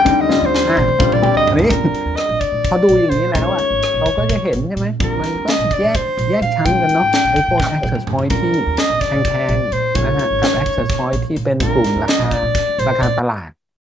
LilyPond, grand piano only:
\new Staff \with { instrumentName = "Grand piano" } { \time 7/8 \key bes \major \tempo 4 = 127 <d g c' ees'>8 <d g c' f'>4~ <d g c' f'>16 r16 <d g c' f'>8 <d g c' g'>4 | \key bes \mixolydian <d g c' f'>2.~ <d g c' f'>8 | <ees aes des' f'>2.~ <ees aes des' f'>8 | <d g c' f'>2.~ <d g c' f'>8 |
<ees aes des' f'>2.~ <ees aes des' f'>8 | <d g c' f'>2.~ <d g c' f'>8 | <ees aes des' f'>2.~ <ees aes des' f'>8 | <d g c' f'>2.~ <d g c' f'>8 | }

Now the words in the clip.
อะอันนี้พอดูอย่างนี้แล้วอะเราก็จะเห็นใช่ไหม มันก็แยกแยกชั้นกันเนาะไอ้พวก access point ที่ แพงๆนะฮะกับ access point ที่เป็นกลุ่มราคา ราคาตลาด